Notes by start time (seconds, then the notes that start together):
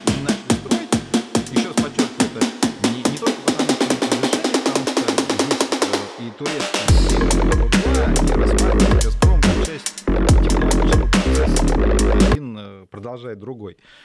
0.07 kick, snare, closed hi-hat
0.29 snare, closed hi-hat
0.50 kick, snare, closed hi-hat
0.71 snare, closed hi-hat
0.92 kick, snare, closed hi-hat
1.14 snare, closed hi-hat
1.35 kick, snare, closed hi-hat
1.47 closed hi-hat
1.56 snare
1.77 kick, snare, closed hi-hat
1.99 snare, closed hi-hat
2.20 kick, snare, closed hi-hat
2.41 snare, closed hi-hat
2.63 kick, snare, closed hi-hat
2.84 snare, closed hi-hat
3.05 kick, snare, closed hi-hat
3.17 closed hi-hat
3.26 snare
3.48 kick, snare, closed hi-hat
3.59 snare
3.69 snare, closed hi-hat
3.81 snare
3.90 kick, snare, closed hi-hat
4.02 snare
4.12 snare, closed hi-hat
4.23 snare
4.33 kick, snare, closed hi-hat
4.44 snare
4.54 snare, closed hi-hat
4.66 snare
4.75 kick, snare, closed hi-hat
4.87 snare, closed hi-hat
4.97 snare
5.08 snare
5.18 kick, snare, closed hi-hat
5.30 snare
5.39 snare, closed hi-hat
5.51 snare, closed hi-hat
5.61 kick, snare, closed hi-hat
5.72 snare
5.82 snare, closed hi-hat
5.93 snare
6.46 snare
6.60 snare
6.74 snare
6.88 F1, kick, closed hi-hat, crash
7.10 F1, closed hi-hat
7.21 F1, cross-stick
7.31 closed hi-hat
7.52 kick, cross-stick, closed hi-hat
7.73 snare, clap, closed hi-hat
7.85 C2
7.95 closed hi-hat
8.06 D#1
8.16 closed hi-hat
8.27 closed hi-hat
8.37 G#1
8.58 G#1, closed hi-hat
8.80 snare, closed hi-hat
8.91 kick, cross-stick
9.01 closed hi-hat
9.22 kick, cross-stick, closed hi-hat
9.44 F2, snare, clap, closed hi-hat
9.55 G#1
9.65 closed hi-hat
9.86 closed hi-hat
9.98 closed hi-hat
10.07 F#1
10.29 F1, kick, closed hi-hat
10.50 F1, closed hi-hat
10.61 F1, cross-stick
10.71 closed hi-hat
10.92 kick, cross-stick, closed hi-hat
11.14 snare, clap, closed hi-hat
11.25 C2
11.35 closed hi-hat
11.47 D#1
11.56 closed hi-hat
11.68 closed hi-hat
11.78 G#1
11.99 G#1, closed hi-hat
12.20 snare, closed hi-hat
12.32 kick, cross-stick